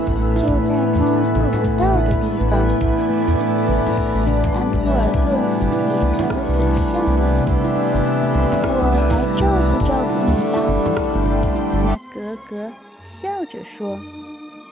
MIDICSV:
0, 0, Header, 1, 6, 480
1, 0, Start_track
1, 0, Key_signature, 0, "minor"
1, 0, Tempo, 582524
1, 396, Time_signature, 4, 2, 24, 8
1, 9856, End_track
2, 0, Start_track
2, 0, Title_t, "Ambient pad"
2, 0, Program_c, 0, 92
2, 0, Note_on_c, 0, 45, 74
2, 0, Note_on_c, 0, 57, 83
2, 0, Note_on_c, 0, 71, 68
2, 0, Note_on_c, 0, 76, 73
2, 1572, Note_on_c, 0, 74, 71
2, 1736, Note_off_c, 0, 76, 0
2, 4230, Note_on_c, 0, 48, 85
2, 4237, Note_off_c, 0, 45, 0
2, 4237, Note_off_c, 0, 57, 0
2, 4462, Note_on_c, 0, 55, 78
2, 4868, Note_off_c, 0, 74, 0
2, 5405, Note_on_c, 0, 76, 82
2, 8073, Note_off_c, 0, 48, 0
2, 8200, Note_on_c, 0, 62, 90
2, 8234, Note_on_c, 0, 79, 87
2, 8273, Note_on_c, 0, 69, 76
2, 9463, Note_off_c, 0, 76, 0
2, 9584, Note_off_c, 0, 71, 0
2, 9856, Note_off_c, 0, 55, 0
2, 9856, Note_off_c, 0, 62, 0
2, 9856, Note_off_c, 0, 69, 0
2, 9856, Note_off_c, 0, 79, 0
2, 9856, End_track
3, 0, Start_track
3, 0, Title_t, "Handpan"
3, 0, Program_c, 1, 114
3, 0, Note_on_c, 1, 64, 75
3, 147, Note_off_c, 1, 64, 0
3, 153, Note_on_c, 1, 57, 70
3, 292, Note_off_c, 1, 57, 0
3, 297, Note_on_c, 1, 64, 95
3, 385, Note_off_c, 1, 64, 0
3, 393, Note_on_c, 1, 62, 74
3, 477, Note_off_c, 1, 62, 0
3, 776, Note_on_c, 1, 57, 67
3, 1105, Note_off_c, 1, 57, 0
3, 1112, Note_on_c, 1, 64, 67
3, 1345, Note_off_c, 1, 64, 0
3, 1350, Note_on_c, 1, 57, 72
3, 1490, Note_off_c, 1, 57, 0
3, 1495, Note_on_c, 1, 64, 86
3, 1584, Note_off_c, 1, 64, 0
3, 1595, Note_on_c, 1, 62, 67
3, 1678, Note_off_c, 1, 62, 0
3, 1979, Note_on_c, 1, 57, 71
3, 2306, Note_off_c, 1, 57, 0
3, 2317, Note_on_c, 1, 64, 69
3, 2547, Note_off_c, 1, 64, 0
3, 2553, Note_on_c, 1, 57, 68
3, 2692, Note_off_c, 1, 57, 0
3, 2699, Note_on_c, 1, 64, 91
3, 2786, Note_off_c, 1, 64, 0
3, 2796, Note_on_c, 1, 62, 74
3, 2878, Note_off_c, 1, 62, 0
3, 3180, Note_on_c, 1, 57, 62
3, 3507, Note_off_c, 1, 57, 0
3, 3513, Note_on_c, 1, 62, 86
3, 3652, Note_off_c, 1, 62, 0
3, 3754, Note_on_c, 1, 55, 69
3, 3892, Note_off_c, 1, 55, 0
3, 3898, Note_on_c, 1, 62, 70
3, 3954, Note_off_c, 1, 62, 0
3, 3993, Note_on_c, 1, 55, 65
3, 4124, Note_off_c, 1, 55, 0
3, 4377, Note_on_c, 1, 57, 68
3, 4705, Note_off_c, 1, 57, 0
3, 4714, Note_on_c, 1, 64, 72
3, 4946, Note_off_c, 1, 64, 0
3, 4952, Note_on_c, 1, 57, 69
3, 5091, Note_off_c, 1, 57, 0
3, 5096, Note_on_c, 1, 64, 84
3, 5185, Note_off_c, 1, 64, 0
3, 5191, Note_on_c, 1, 62, 73
3, 5276, Note_off_c, 1, 62, 0
3, 5574, Note_on_c, 1, 57, 74
3, 5904, Note_off_c, 1, 57, 0
3, 5911, Note_on_c, 1, 64, 75
3, 6144, Note_off_c, 1, 64, 0
3, 6153, Note_on_c, 1, 57, 73
3, 6291, Note_off_c, 1, 57, 0
3, 6298, Note_on_c, 1, 64, 95
3, 6386, Note_off_c, 1, 64, 0
3, 6392, Note_on_c, 1, 62, 73
3, 6476, Note_off_c, 1, 62, 0
3, 6778, Note_on_c, 1, 57, 73
3, 7106, Note_off_c, 1, 57, 0
3, 7118, Note_on_c, 1, 64, 71
3, 7348, Note_off_c, 1, 64, 0
3, 7359, Note_on_c, 1, 57, 69
3, 7495, Note_off_c, 1, 57, 0
3, 7503, Note_on_c, 1, 64, 95
3, 7588, Note_off_c, 1, 64, 0
3, 7598, Note_on_c, 1, 62, 77
3, 7679, Note_off_c, 1, 62, 0
3, 7983, Note_on_c, 1, 57, 76
3, 8078, Note_off_c, 1, 57, 0
3, 8318, Note_on_c, 1, 64, 70
3, 8548, Note_off_c, 1, 64, 0
3, 8558, Note_on_c, 1, 57, 79
3, 8694, Note_off_c, 1, 57, 0
3, 8704, Note_on_c, 1, 64, 91
3, 8789, Note_off_c, 1, 64, 0
3, 8800, Note_on_c, 1, 62, 70
3, 8880, Note_off_c, 1, 62, 0
3, 9185, Note_on_c, 1, 57, 72
3, 9509, Note_off_c, 1, 57, 0
3, 9518, Note_on_c, 1, 64, 78
3, 9748, Note_off_c, 1, 64, 0
3, 9756, Note_on_c, 1, 57, 79
3, 9856, Note_off_c, 1, 57, 0
3, 9856, End_track
4, 0, Start_track
4, 0, Title_t, "Harmonium"
4, 0, Program_c, 2, 20
4, 0, Note_on_c, 2, 52, 72
4, 0, Note_on_c, 2, 57, 68
4, 0, Note_on_c, 2, 59, 68
4, 0, Note_on_c, 2, 64, 84
4, 128, Note_off_c, 2, 52, 0
4, 130, Note_off_c, 2, 57, 0
4, 132, Note_off_c, 2, 59, 0
4, 135, Note_off_c, 2, 64, 0
4, 146, Note_on_c, 2, 52, 96
4, 151, Note_on_c, 2, 57, 85
4, 159, Note_on_c, 2, 59, 83
4, 163, Note_on_c, 2, 64, 95
4, 364, Note_off_c, 2, 52, 0
4, 371, Note_off_c, 2, 57, 0
4, 374, Note_off_c, 2, 59, 0
4, 377, Note_off_c, 2, 64, 0
4, 377, Note_on_c, 2, 52, 87
4, 387, Note_on_c, 2, 57, 75
4, 400, Note_on_c, 2, 59, 75
4, 408, Note_on_c, 2, 64, 91
4, 1563, Note_off_c, 2, 52, 0
4, 1569, Note_off_c, 2, 57, 0
4, 1575, Note_off_c, 2, 59, 0
4, 1579, Note_off_c, 2, 64, 0
4, 1589, Note_on_c, 2, 52, 73
4, 1596, Note_on_c, 2, 57, 68
4, 1601, Note_on_c, 2, 59, 66
4, 1605, Note_on_c, 2, 64, 77
4, 2050, Note_off_c, 2, 52, 0
4, 2053, Note_off_c, 2, 57, 0
4, 2056, Note_off_c, 2, 59, 0
4, 2058, Note_off_c, 2, 64, 0
4, 2064, Note_on_c, 2, 52, 88
4, 2070, Note_on_c, 2, 57, 79
4, 2076, Note_on_c, 2, 59, 80
4, 2081, Note_on_c, 2, 64, 93
4, 2286, Note_off_c, 2, 52, 0
4, 2290, Note_off_c, 2, 57, 0
4, 2293, Note_off_c, 2, 59, 0
4, 2296, Note_off_c, 2, 64, 0
4, 2298, Note_on_c, 2, 52, 85
4, 2309, Note_on_c, 2, 57, 76
4, 2320, Note_on_c, 2, 59, 74
4, 2330, Note_on_c, 2, 64, 94
4, 3484, Note_off_c, 2, 52, 0
4, 3490, Note_off_c, 2, 57, 0
4, 3495, Note_off_c, 2, 59, 0
4, 3500, Note_off_c, 2, 64, 0
4, 3980, Note_on_c, 2, 52, 87
4, 3988, Note_on_c, 2, 57, 78
4, 3993, Note_on_c, 2, 59, 75
4, 3998, Note_on_c, 2, 64, 101
4, 4199, Note_off_c, 2, 52, 0
4, 4209, Note_off_c, 2, 57, 0
4, 4212, Note_off_c, 2, 59, 0
4, 4212, Note_on_c, 2, 52, 82
4, 4214, Note_off_c, 2, 64, 0
4, 4224, Note_on_c, 2, 55, 75
4, 4233, Note_on_c, 2, 59, 74
4, 4245, Note_on_c, 2, 62, 85
4, 5401, Note_off_c, 2, 52, 0
4, 5407, Note_off_c, 2, 55, 0
4, 5412, Note_off_c, 2, 59, 0
4, 5418, Note_off_c, 2, 62, 0
4, 5423, Note_on_c, 2, 52, 77
4, 5428, Note_on_c, 2, 55, 64
4, 5434, Note_on_c, 2, 59, 71
4, 5440, Note_on_c, 2, 62, 84
4, 5887, Note_off_c, 2, 52, 0
4, 5889, Note_off_c, 2, 55, 0
4, 5892, Note_off_c, 2, 59, 0
4, 5895, Note_off_c, 2, 62, 0
4, 5901, Note_on_c, 2, 52, 90
4, 5906, Note_on_c, 2, 55, 84
4, 5911, Note_on_c, 2, 59, 85
4, 5917, Note_on_c, 2, 62, 100
4, 6125, Note_off_c, 2, 52, 0
4, 6128, Note_off_c, 2, 55, 0
4, 6131, Note_off_c, 2, 59, 0
4, 6134, Note_off_c, 2, 62, 0
4, 6138, Note_on_c, 2, 52, 83
4, 6148, Note_on_c, 2, 55, 77
4, 6159, Note_on_c, 2, 59, 76
4, 6170, Note_on_c, 2, 62, 95
4, 7324, Note_off_c, 2, 52, 0
4, 7329, Note_off_c, 2, 55, 0
4, 7335, Note_off_c, 2, 59, 0
4, 7340, Note_off_c, 2, 62, 0
4, 7345, Note_on_c, 2, 52, 75
4, 7351, Note_on_c, 2, 55, 69
4, 7355, Note_on_c, 2, 59, 71
4, 7360, Note_on_c, 2, 62, 87
4, 7808, Note_off_c, 2, 52, 0
4, 7811, Note_off_c, 2, 55, 0
4, 7813, Note_off_c, 2, 59, 0
4, 7815, Note_off_c, 2, 62, 0
4, 7822, Note_on_c, 2, 52, 94
4, 7828, Note_on_c, 2, 55, 89
4, 7833, Note_on_c, 2, 59, 81
4, 7839, Note_on_c, 2, 62, 110
4, 8046, Note_off_c, 2, 52, 0
4, 8049, Note_off_c, 2, 55, 0
4, 8052, Note_off_c, 2, 59, 0
4, 8055, Note_off_c, 2, 62, 0
4, 8056, Note_on_c, 2, 50, 89
4, 8067, Note_on_c, 2, 55, 75
4, 8080, Note_on_c, 2, 57, 78
4, 8090, Note_on_c, 2, 62, 100
4, 9243, Note_off_c, 2, 50, 0
4, 9248, Note_off_c, 2, 55, 0
4, 9255, Note_off_c, 2, 57, 0
4, 9260, Note_off_c, 2, 62, 0
4, 9261, Note_on_c, 2, 50, 78
4, 9267, Note_on_c, 2, 55, 70
4, 9272, Note_on_c, 2, 57, 69
4, 9278, Note_on_c, 2, 62, 89
4, 9725, Note_off_c, 2, 50, 0
4, 9729, Note_off_c, 2, 55, 0
4, 9731, Note_off_c, 2, 57, 0
4, 9734, Note_off_c, 2, 62, 0
4, 9741, Note_on_c, 2, 50, 101
4, 9747, Note_on_c, 2, 55, 85
4, 9752, Note_on_c, 2, 57, 90
4, 9757, Note_on_c, 2, 62, 109
4, 9856, Note_off_c, 2, 50, 0
4, 9856, Note_off_c, 2, 55, 0
4, 9856, Note_off_c, 2, 57, 0
4, 9856, Note_off_c, 2, 62, 0
4, 9856, End_track
5, 0, Start_track
5, 0, Title_t, "Analog synth bass"
5, 0, Program_c, 3, 38
5, 59, Note_on_c, 3, 33, 88
5, 337, Note_off_c, 3, 33, 0
5, 395, Note_on_c, 3, 33, 96
5, 485, Note_off_c, 3, 33, 0
5, 782, Note_on_c, 3, 40, 81
5, 841, Note_off_c, 3, 40, 0
5, 1112, Note_on_c, 3, 33, 81
5, 1203, Note_off_c, 3, 33, 0
5, 1497, Note_on_c, 3, 33, 91
5, 1776, Note_off_c, 3, 33, 0
5, 1977, Note_on_c, 3, 33, 95
5, 2256, Note_off_c, 3, 33, 0
5, 2316, Note_on_c, 3, 33, 94
5, 2405, Note_off_c, 3, 33, 0
5, 2700, Note_on_c, 3, 40, 78
5, 2760, Note_off_c, 3, 40, 0
5, 3036, Note_on_c, 3, 33, 93
5, 3125, Note_off_c, 3, 33, 0
5, 3415, Note_on_c, 3, 33, 97
5, 3695, Note_off_c, 3, 33, 0
5, 3897, Note_on_c, 3, 33, 88
5, 4176, Note_off_c, 3, 33, 0
5, 4234, Note_on_c, 3, 36, 98
5, 4324, Note_off_c, 3, 36, 0
5, 4621, Note_on_c, 3, 31, 81
5, 4680, Note_off_c, 3, 31, 0
5, 4958, Note_on_c, 3, 36, 91
5, 5046, Note_off_c, 3, 36, 0
5, 5340, Note_on_c, 3, 36, 94
5, 5617, Note_off_c, 3, 36, 0
5, 5821, Note_on_c, 3, 36, 86
5, 6098, Note_off_c, 3, 36, 0
5, 6154, Note_on_c, 3, 36, 97
5, 6244, Note_off_c, 3, 36, 0
5, 6542, Note_on_c, 3, 31, 78
5, 6600, Note_off_c, 3, 31, 0
5, 6876, Note_on_c, 3, 36, 90
5, 6965, Note_off_c, 3, 36, 0
5, 7264, Note_on_c, 3, 36, 89
5, 7540, Note_off_c, 3, 36, 0
5, 7743, Note_on_c, 3, 36, 96
5, 8019, Note_off_c, 3, 36, 0
5, 8075, Note_on_c, 3, 31, 102
5, 8165, Note_off_c, 3, 31, 0
5, 8465, Note_on_c, 3, 38, 81
5, 8522, Note_off_c, 3, 38, 0
5, 8798, Note_on_c, 3, 31, 89
5, 8886, Note_off_c, 3, 31, 0
5, 9183, Note_on_c, 3, 31, 101
5, 9459, Note_off_c, 3, 31, 0
5, 9661, Note_on_c, 3, 31, 94
5, 9856, Note_off_c, 3, 31, 0
5, 9856, End_track
6, 0, Start_track
6, 0, Title_t, "Drums"
6, 57, Note_on_c, 9, 36, 54
6, 61, Note_on_c, 9, 69, 30
6, 66, Note_on_c, 9, 63, 33
6, 139, Note_off_c, 9, 36, 0
6, 144, Note_off_c, 9, 69, 0
6, 148, Note_off_c, 9, 63, 0
6, 303, Note_on_c, 9, 69, 64
6, 386, Note_off_c, 9, 69, 0
6, 393, Note_on_c, 9, 36, 103
6, 397, Note_on_c, 9, 69, 50
6, 475, Note_off_c, 9, 36, 0
6, 480, Note_off_c, 9, 69, 0
6, 543, Note_on_c, 9, 69, 31
6, 625, Note_off_c, 9, 69, 0
6, 783, Note_on_c, 9, 69, 66
6, 785, Note_on_c, 9, 63, 30
6, 865, Note_off_c, 9, 69, 0
6, 868, Note_off_c, 9, 63, 0
6, 878, Note_on_c, 9, 69, 54
6, 960, Note_off_c, 9, 69, 0
6, 1020, Note_on_c, 9, 69, 32
6, 1102, Note_off_c, 9, 69, 0
6, 1115, Note_on_c, 9, 63, 69
6, 1197, Note_off_c, 9, 63, 0
6, 1260, Note_on_c, 9, 64, 84
6, 1260, Note_on_c, 9, 69, 60
6, 1261, Note_on_c, 9, 60, 34
6, 1342, Note_off_c, 9, 64, 0
6, 1343, Note_off_c, 9, 60, 0
6, 1343, Note_off_c, 9, 69, 0
6, 1355, Note_on_c, 9, 36, 60
6, 1356, Note_on_c, 9, 69, 52
6, 1437, Note_off_c, 9, 36, 0
6, 1439, Note_off_c, 9, 69, 0
6, 1501, Note_on_c, 9, 69, 29
6, 1583, Note_off_c, 9, 69, 0
6, 1595, Note_on_c, 9, 63, 77
6, 1677, Note_off_c, 9, 63, 0
6, 1738, Note_on_c, 9, 36, 97
6, 1741, Note_on_c, 9, 69, 62
6, 1820, Note_off_c, 9, 36, 0
6, 1823, Note_off_c, 9, 69, 0
6, 1836, Note_on_c, 9, 69, 51
6, 1918, Note_off_c, 9, 69, 0
6, 1980, Note_on_c, 9, 69, 31
6, 2063, Note_off_c, 9, 69, 0
6, 2219, Note_on_c, 9, 69, 67
6, 2301, Note_off_c, 9, 69, 0
6, 2314, Note_on_c, 9, 69, 50
6, 2315, Note_on_c, 9, 36, 109
6, 2396, Note_off_c, 9, 69, 0
6, 2397, Note_off_c, 9, 36, 0
6, 2454, Note_on_c, 9, 60, 29
6, 2459, Note_on_c, 9, 69, 30
6, 2537, Note_off_c, 9, 60, 0
6, 2542, Note_off_c, 9, 69, 0
6, 2701, Note_on_c, 9, 69, 64
6, 2707, Note_on_c, 9, 63, 29
6, 2783, Note_off_c, 9, 69, 0
6, 2789, Note_off_c, 9, 63, 0
6, 2796, Note_on_c, 9, 69, 56
6, 2878, Note_off_c, 9, 69, 0
6, 2942, Note_on_c, 9, 69, 31
6, 3024, Note_off_c, 9, 69, 0
6, 3032, Note_on_c, 9, 63, 68
6, 3114, Note_off_c, 9, 63, 0
6, 3179, Note_on_c, 9, 69, 60
6, 3184, Note_on_c, 9, 64, 83
6, 3261, Note_off_c, 9, 69, 0
6, 3267, Note_off_c, 9, 64, 0
6, 3273, Note_on_c, 9, 36, 55
6, 3277, Note_on_c, 9, 69, 52
6, 3355, Note_off_c, 9, 36, 0
6, 3360, Note_off_c, 9, 69, 0
6, 3423, Note_on_c, 9, 69, 29
6, 3425, Note_on_c, 9, 60, 56
6, 3505, Note_off_c, 9, 69, 0
6, 3508, Note_off_c, 9, 60, 0
6, 3521, Note_on_c, 9, 63, 67
6, 3603, Note_off_c, 9, 63, 0
6, 3657, Note_on_c, 9, 36, 101
6, 3659, Note_on_c, 9, 69, 59
6, 3665, Note_on_c, 9, 64, 77
6, 3740, Note_off_c, 9, 36, 0
6, 3742, Note_off_c, 9, 69, 0
6, 3748, Note_off_c, 9, 64, 0
6, 3756, Note_on_c, 9, 63, 30
6, 3758, Note_on_c, 9, 69, 54
6, 3838, Note_off_c, 9, 63, 0
6, 3840, Note_off_c, 9, 69, 0
6, 3897, Note_on_c, 9, 36, 53
6, 3899, Note_on_c, 9, 63, 30
6, 3900, Note_on_c, 9, 69, 29
6, 3979, Note_off_c, 9, 36, 0
6, 3981, Note_off_c, 9, 63, 0
6, 3982, Note_off_c, 9, 69, 0
6, 4140, Note_on_c, 9, 69, 61
6, 4222, Note_off_c, 9, 69, 0
6, 4233, Note_on_c, 9, 36, 98
6, 4236, Note_on_c, 9, 69, 49
6, 4316, Note_off_c, 9, 36, 0
6, 4318, Note_off_c, 9, 69, 0
6, 4381, Note_on_c, 9, 69, 32
6, 4463, Note_off_c, 9, 69, 0
6, 4620, Note_on_c, 9, 63, 28
6, 4620, Note_on_c, 9, 69, 63
6, 4702, Note_off_c, 9, 63, 0
6, 4703, Note_off_c, 9, 69, 0
6, 4717, Note_on_c, 9, 69, 50
6, 4800, Note_off_c, 9, 69, 0
6, 4863, Note_on_c, 9, 69, 29
6, 4946, Note_off_c, 9, 69, 0
6, 4960, Note_on_c, 9, 63, 62
6, 5043, Note_off_c, 9, 63, 0
6, 5100, Note_on_c, 9, 60, 34
6, 5101, Note_on_c, 9, 64, 88
6, 5102, Note_on_c, 9, 69, 56
6, 5182, Note_off_c, 9, 60, 0
6, 5183, Note_off_c, 9, 64, 0
6, 5184, Note_off_c, 9, 69, 0
6, 5193, Note_on_c, 9, 37, 62
6, 5194, Note_on_c, 9, 36, 56
6, 5198, Note_on_c, 9, 69, 51
6, 5275, Note_off_c, 9, 37, 0
6, 5277, Note_off_c, 9, 36, 0
6, 5280, Note_off_c, 9, 69, 0
6, 5341, Note_on_c, 9, 69, 30
6, 5423, Note_off_c, 9, 69, 0
6, 5436, Note_on_c, 9, 63, 72
6, 5518, Note_off_c, 9, 63, 0
6, 5579, Note_on_c, 9, 36, 99
6, 5581, Note_on_c, 9, 69, 61
6, 5661, Note_off_c, 9, 36, 0
6, 5664, Note_off_c, 9, 69, 0
6, 5680, Note_on_c, 9, 69, 50
6, 5762, Note_off_c, 9, 69, 0
6, 5825, Note_on_c, 9, 69, 30
6, 5907, Note_off_c, 9, 69, 0
6, 6064, Note_on_c, 9, 69, 62
6, 6147, Note_off_c, 9, 69, 0
6, 6155, Note_on_c, 9, 36, 98
6, 6159, Note_on_c, 9, 69, 52
6, 6238, Note_off_c, 9, 36, 0
6, 6242, Note_off_c, 9, 69, 0
6, 6305, Note_on_c, 9, 69, 29
6, 6310, Note_on_c, 9, 60, 30
6, 6388, Note_off_c, 9, 69, 0
6, 6392, Note_off_c, 9, 60, 0
6, 6546, Note_on_c, 9, 69, 58
6, 6628, Note_off_c, 9, 69, 0
6, 6642, Note_on_c, 9, 69, 52
6, 6724, Note_off_c, 9, 69, 0
6, 6785, Note_on_c, 9, 69, 31
6, 6868, Note_off_c, 9, 69, 0
6, 6874, Note_on_c, 9, 63, 62
6, 6956, Note_off_c, 9, 63, 0
6, 7020, Note_on_c, 9, 64, 94
6, 7023, Note_on_c, 9, 69, 56
6, 7103, Note_off_c, 9, 64, 0
6, 7106, Note_off_c, 9, 69, 0
6, 7116, Note_on_c, 9, 36, 56
6, 7117, Note_on_c, 9, 37, 68
6, 7122, Note_on_c, 9, 69, 47
6, 7199, Note_off_c, 9, 36, 0
6, 7199, Note_off_c, 9, 37, 0
6, 7204, Note_off_c, 9, 69, 0
6, 7261, Note_on_c, 9, 60, 57
6, 7264, Note_on_c, 9, 69, 29
6, 7344, Note_off_c, 9, 60, 0
6, 7346, Note_off_c, 9, 69, 0
6, 7354, Note_on_c, 9, 63, 65
6, 7437, Note_off_c, 9, 63, 0
6, 7500, Note_on_c, 9, 36, 94
6, 7504, Note_on_c, 9, 64, 67
6, 7504, Note_on_c, 9, 69, 60
6, 7582, Note_off_c, 9, 36, 0
6, 7586, Note_off_c, 9, 69, 0
6, 7587, Note_off_c, 9, 64, 0
6, 7593, Note_on_c, 9, 63, 37
6, 7602, Note_on_c, 9, 69, 52
6, 7676, Note_off_c, 9, 63, 0
6, 7684, Note_off_c, 9, 69, 0
6, 7738, Note_on_c, 9, 63, 34
6, 7740, Note_on_c, 9, 36, 54
6, 7744, Note_on_c, 9, 69, 29
6, 7820, Note_off_c, 9, 63, 0
6, 7822, Note_off_c, 9, 36, 0
6, 7827, Note_off_c, 9, 69, 0
6, 7985, Note_on_c, 9, 69, 60
6, 8067, Note_off_c, 9, 69, 0
6, 8075, Note_on_c, 9, 36, 102
6, 8083, Note_on_c, 9, 69, 50
6, 8158, Note_off_c, 9, 36, 0
6, 8166, Note_off_c, 9, 69, 0
6, 8225, Note_on_c, 9, 69, 29
6, 8307, Note_off_c, 9, 69, 0
6, 8458, Note_on_c, 9, 63, 33
6, 8465, Note_on_c, 9, 69, 61
6, 8540, Note_off_c, 9, 63, 0
6, 8548, Note_off_c, 9, 69, 0
6, 8558, Note_on_c, 9, 69, 52
6, 8640, Note_off_c, 9, 69, 0
6, 8703, Note_on_c, 9, 69, 32
6, 8785, Note_off_c, 9, 69, 0
6, 8796, Note_on_c, 9, 63, 63
6, 8879, Note_off_c, 9, 63, 0
6, 8943, Note_on_c, 9, 69, 55
6, 8946, Note_on_c, 9, 64, 90
6, 8947, Note_on_c, 9, 60, 34
6, 9025, Note_off_c, 9, 69, 0
6, 9028, Note_off_c, 9, 64, 0
6, 9029, Note_off_c, 9, 60, 0
6, 9035, Note_on_c, 9, 36, 57
6, 9036, Note_on_c, 9, 37, 74
6, 9040, Note_on_c, 9, 69, 50
6, 9118, Note_off_c, 9, 36, 0
6, 9118, Note_off_c, 9, 37, 0
6, 9123, Note_off_c, 9, 69, 0
6, 9184, Note_on_c, 9, 69, 30
6, 9266, Note_off_c, 9, 69, 0
6, 9275, Note_on_c, 9, 63, 70
6, 9357, Note_off_c, 9, 63, 0
6, 9419, Note_on_c, 9, 36, 92
6, 9423, Note_on_c, 9, 69, 61
6, 9501, Note_off_c, 9, 36, 0
6, 9505, Note_off_c, 9, 69, 0
6, 9516, Note_on_c, 9, 69, 51
6, 9598, Note_off_c, 9, 69, 0
6, 9660, Note_on_c, 9, 69, 28
6, 9743, Note_off_c, 9, 69, 0
6, 9856, End_track
0, 0, End_of_file